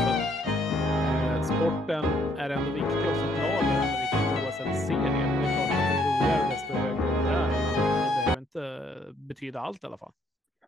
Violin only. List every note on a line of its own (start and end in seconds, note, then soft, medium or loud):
0.00 0.21 G5 loud
0.20 0.46 F5 medium
0.47 1.21 D#5 medium
3.36 3.61 E5 medium
3.59 3.84 G#5 loud
3.82 4.38 F#5 loud
4.36 4.64 E5 medium
5.44 5.73 F#5 medium
5.71 5.99 A5 loud
5.97 6.52 G#5 loud
6.51 6.75 F#5 medium
7.51 7.77 D#5 medium
7.75 8.29 G#5 loud
8.28 8.34 F#5 loud